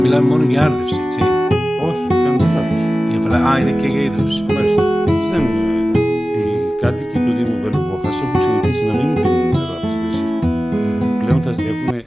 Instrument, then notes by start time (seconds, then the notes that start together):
steel-string acoustic guitar
Already playing: B2 F#3
0.01 D#4
0.61 D3 F#4
0.92 D4
1.21 F#4
1.51 B2 G#4
1.82 B3
2.10 F#4
2.39 C#3 E3 A3 C#4 E4
2.71 A3
3.30 E2 B3
3.61 G#3
3.89 B3
4.18 C#3 E4
4.49 G#4
4.78 F#4
5.07 C#3 E4
5.37 A3
5.94 B2 G#4
6.84 B2 D#4
7.15 B3
7.45 D#4
7.73 D3 F#4
8.04 D4
8.35 F#4
8.63 B2 G#4
8.93 B3
9.16 G#4
9.25 F#4
9.52 C#3 E4
9.83 A3
10.13 C#4
10.42 E2 B3
10.72 G#3
11.01 B3
11.30 D#3
11.58 D#4